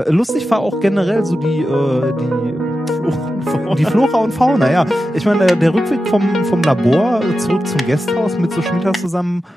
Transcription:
0.29 analog synth pad D#3 B3 A#4, synth keys B3 D#4 A#4, synth pluck B4
0.72 synth keys B3 D#4 A#4, synth pluck A#4
1.15 synth keys B3 D#4 A#4, synth pluck G#4
1.44 synth pluck A#4
1.59 synth keys B3 D#4 A#4
1.73 synth pluck B4
2.03 synth pluck C#5
2.16 synth keys B3 D#4 A#4
2.31 synth pluck B4
2.60 synth keys B3 D#4 A#4
2.89 synth pluck A#4
3.03 synth keys B3 D#4 A#4
3.46 synth keys B3 D#4 C#5, synth pluck G#4
3.90 synth keys B3 D#4 A#4
4.04 synth pluck A#4
4.47 synth keys B3 D#4 A#4
4.62 analog synth pad F#3 A#3 G#4, synth keys A#3 F#4 G#4, synth pluck C#5
4.91 synth pluck A#4
5.34 synth keys A#3 F#4 G#4, synth pluck G#4
5.48 finger snap
5.77 synth keys A#3 F#4 G#4, synth pluck F#4
6.06 synth pluck G#4
6.20 synth keys A#3 F#4 G#4
6.35 synth pluck A#4
6.63 synth pluck C#5, finger snap
6.78 synth keys A#3 F#4 G#4
6.93 synth pluck C#5
7.21 synth keys A#3 F#4 G#4
7.50 synth pluck G#4
7.64 synth keys A#3 F#4 G#4
7.79 finger snap
8.08 synth keys A#3 F#4 A#4, synth pluck A#4
8.51 synth keys A#3 F#4 A#4
8.66 synth pluck C#5
8.94 finger snap

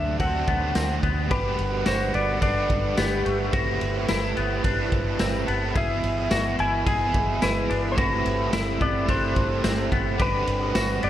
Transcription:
Already playing: fingered electric bass D2, brass ensemble C3 F#3 A3 D4, overdriven electric guitar D3 F#3 A3 D4 F#4 C5, clean electric guitar D4, electric slide guitar E5
0.17 fingered electric bass D2, overdriven electric guitar D3 F#3 A3, clean electric guitar C4, electric slide guitar F#5, kick, ride
0.23 overdriven electric guitar D4 F#4 C5
0.47 fingered electric bass D2, clean electric guitar B3, kick, ride
0.75 fingered electric bass D2, clean electric guitar C4, snare, ride, tambourine
1.03 fingered electric bass D2, clean electric guitar B3, kick, ride
1.28 fingered electric bass G1, brass ensemble D3 G3 B4 F#5, overdriven electric guitar G3 B3, clean electric guitar G4, electric slide guitar B4, kick, ride
1.33 overdriven electric guitar D4 F#4 B4
1.59 fingered electric bass G1, ride
1.86 fingered electric bass G1, clean electric guitar F#4, electric slide guitar C5, snare, ride, tambourine
2.14 fingered electric bass G1, clean electric guitar B3, electric slide guitar D5, ride
2.39 fingered electric bass G1, overdriven electric guitar G3 B3, clean electric guitar D4, electric slide guitar D5, kick, ride
2.44 overdriven electric guitar D4 B4
2.70 fingered electric bass G1, kick, ride
2.97 fingered electric bass G1, clean electric guitar B3, electric slide guitar G4, snare, ride, tambourine
3.25 fingered electric bass G1, clean electric guitar A3, ride
3.52 fingered electric bass G1, brass ensemble C3 A3 E4, overdriven electric guitar A3 C4 E4 A4, clean electric guitar F#4, kick, ride
3.81 fingered electric bass G1, ride
4.07 fingered electric bass G1, overdriven electric guitar A3 C4 E4, clean electric guitar E4, snare, ride, tambourine
4.12 overdriven electric guitar A4
4.37 fingered electric bass G1, clean electric guitar B3, ride
4.62 fingered electric bass G1, overdriven electric guitar A3 C4 E4 A4, clean electric guitar D4, kick, ride
4.92 fingered electric bass G1, kick, ride
5.19 fingered electric bass G1, clean electric guitar C4, snare, ride, tambourine
5.46 fingered electric bass G1, clean electric guitar B3, overdriven electric guitar E4 A4, ride
5.51 overdriven electric guitar C4
5.75 fingered electric bass G1, brass ensemble B2 E3 G#3 E4, overdriven electric guitar B3 E4, clean electric guitar G#4, electric slide guitar E5, kick, ride
5.80 overdriven electric guitar G#4
6.04 fingered electric bass G1, ride
6.31 fingered electric bass G1, clean electric guitar F#4, snare, ride, tambourine
6.59 fingered electric bass G1, clean electric guitar E4, electric slide guitar G#5, ride
6.86 fingered electric bass G1, overdriven electric guitar B3 E4, clean electric guitar G#4, electric slide guitar G#5, kick, ride
6.92 overdriven electric guitar G#4
7.14 fingered electric bass G1, kick, ride
7.42 fingered electric bass G1, clean electric guitar E4, electric slide guitar B4, snare, ride, tambourine
7.70 fingered electric bass G1, clean electric guitar D4, ride
7.92 overdriven electric guitar A3, electric slide guitar C5
7.97 fingered electric bass G1, brass ensemble C3 A3 C4, overdriven electric guitar C4 E4, clean electric guitar F#4, electric slide guitar B4, kick, ride
8.03 overdriven electric guitar A4
8.25 fingered electric bass G1, ride
8.53 fingered electric bass G1, clean electric guitar E4, snare, ride, tambourine
8.81 fingered electric bass G1, clean electric guitar B3, electric slide guitar D5, kick, ride
9.07 fingered electric bass G1, overdriven electric guitar A3 C4, clean electric guitar D4, electric slide guitar C5, kick, ride
9.12 overdriven electric guitar E4 A4
9.36 fingered electric bass G1, kick, ride
9.64 fingered electric bass G1, clean electric guitar C4, snare, ride, tambourine
9.92 fingered electric bass G1, clean electric guitar B3, kick, ride
10.18 fingered electric bass G1, brass ensemble D3 G3 F#5, overdriven electric guitar G3 D4, clean electric guitar G4, electric slide guitar B4, kick, ride
10.23 overdriven electric guitar F#4 B4
10.47 fingered electric bass G1, ride
10.75 fingered electric bass G1, clean electric guitar F#4, snare, ride, tambourine
11.03 fingered electric bass G1, clean electric guitar B3, electric slide guitar D5, ride

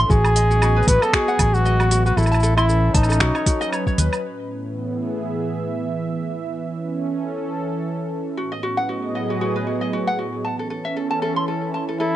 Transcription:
Already playing: analog synth pad C#4 E5
0.10 fingered electric bass A1, analog synth pad F#3, ukulele F#4, flugelhorn G#4, kick, cabasa
0.20 analog synth pad D#5
0.25 cabasa, low woodblock
0.32 analog synth pad B3
0.36 ukulele D#5, open hi-hat, cabasa
0.50 ukulele F#4, cabasa
0.60 ukulele F#4, analog synth pad G#4, cabasa, low woodblock
0.76 ukulele B4
0.83 cabasa
0.87 fingered electric bass A1, ukulele F#4, flugelhorn B4, kick, open hi-hat, cabasa
1.02 flugelhorn A4, ukulele D#5, cabasa, low woodblock
1.13 ukulele F#4, flugelhorn G#4, finger snap, kick, cabasa
1.28 ukulele F#5, cabasa
1.39 fingered electric bass A1, ukulele F#4, kick, open hi-hat, cabasa, low woodblock
1.54 flugelhorn F#4, cabasa
1.65 ukulele D#5, cabasa
1.80 ukulele F#4, cabasa, low woodblock
1.91 ukulele F#4, open hi-hat, cabasa
2.06 flugelhorn F#4, ukulele B4, cabasa
2.17 fingered electric bass A1, analog synth pad E3, flugelhorn E4, ukulele A4, cabasa, low woodblock
2.22 cabasa, low woodblock
2.27 analog synth pad C#4, cabasa
2.31 analog synth pad E5, ukulele A5, cabasa, low woodblock
2.35 cabasa
2.40 analog synth pad A4, ukulele A4, cabasa
2.43 cabasa
2.57 flugelhorn E4, ukulele C6, cabasa, low woodblock
2.69 ukulele A4, cabasa
2.94 fingered electric bass A1, flugelhorn D#4, ukulele A5, kick, open hi-hat, cabasa, low woodblock
3.03 cabasa, low woodblock
3.09 ukulele A4, cabasa, low woodblock
3.12 cabasa
3.20 fingered electric bass B1, analog synth pad F#3, ukulele F#4, finger snap, kick, cabasa
3.35 ukulele C#5, cabasa, low woodblock
3.41 analog synth pad B4
3.46 ukulele F#4, kick, open hi-hat, cabasa
3.61 ukulele D#5, cabasa
3.66 analog synth pad D#5
3.72 ukulele C#5, cabasa, low woodblock
3.87 ukulele C#5, kick, cabasa
3.98 fingered electric bass D#2, ukulele B4, open hi-hat, cabasa
4.13 cabasa, low woodblock
4.23 analog synth pad A2
4.38 analog synth pad B3
4.44 analog synth pad E3
4.57 analog synth pad E5
4.74 analog synth pad G#4
6.56 analog synth pad C#4
6.76 analog synth pad A4
8.37 analog synth pad A2, ukulele F#4
8.48 analog synth pad B3, ukulele D#5
8.55 analog synth pad F#3 D#5
8.63 ukulele F#4
8.72 analog synth pad G#4
8.77 ukulele F#5
8.89 ukulele F#4
9.15 ukulele D#5
9.30 ukulele F#4
9.41 ukulele F#4
9.56 ukulele B4
9.67 ukulele F#4
9.81 ukulele D#5
9.93 ukulele F#4
10.07 ukulele F#5
10.19 ukulele F#4
10.45 analog synth pad E3, ukulele A5
10.52 analog synth pad C#4
10.59 ukulele A4, analog synth pad A4
10.70 ukulele A4
10.79 analog synth pad E4
10.85 ukulele E5
10.96 ukulele A4
11.11 ukulele A5
11.22 ukulele A4
11.36 ukulele C6
11.48 ukulele A4
11.74 ukulele A5
11.89 ukulele A4
11.99 flugelhorn E4, ukulele A4

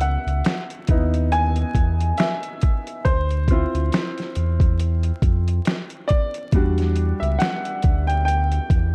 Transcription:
Already playing: sub bass C#2, upright piano E5
0.01 upright piano F#5, closed hi-hat
0.26 sub bass C#2, closed hi-hat
0.44 finger snap, snare, closed hi-hat
0.70 closed hi-hat
0.87 sub bass D#2, upright piano B3 D#4 E4, kick, closed hi-hat
1.14 closed hi-hat
1.32 upright piano G#5, closed hi-hat
1.56 closed hi-hat
1.75 sub bass E2, kick, closed hi-hat
2.00 closed hi-hat
2.18 upright piano E5, finger snap, snare, closed hi-hat
2.43 closed hi-hat
2.61 kick, closed hi-hat
2.87 closed hi-hat
3.05 sub bass D2, upright piano C5, kick, closed hi-hat
3.31 closed hi-hat
3.48 upright piano C4 E4 F4, kick, closed hi-hat
3.74 sub bass D2, closed hi-hat
3.92 finger snap, snare, closed hi-hat
4.18 snare, closed hi-hat
4.35 sub bass E2, closed hi-hat
4.60 kick, closed hi-hat
4.80 closed hi-hat
5.03 closed hi-hat
5.22 sub bass F2, kick, closed hi-hat
5.48 closed hi-hat
5.65 finger snap, snare, closed hi-hat
5.90 closed hi-hat
6.08 upright piano D5, kick, closed hi-hat
6.34 closed hi-hat
6.52 sub bass E2, upright piano G3 D4 F#4, kick, closed hi-hat
6.78 snare, closed hi-hat
6.96 closed hi-hat
7.20 sub bass C#2, upright piano E5, closed hi-hat
7.39 upright piano F#5, finger snap, snare, closed hi-hat
7.65 closed hi-hat
7.82 sub bass D2, kick, closed hi-hat
8.07 upright piano G5, closed hi-hat
8.25 upright piano G5, closed hi-hat
8.52 closed hi-hat
8.70 sub bass E2, kick, closed hi-hat

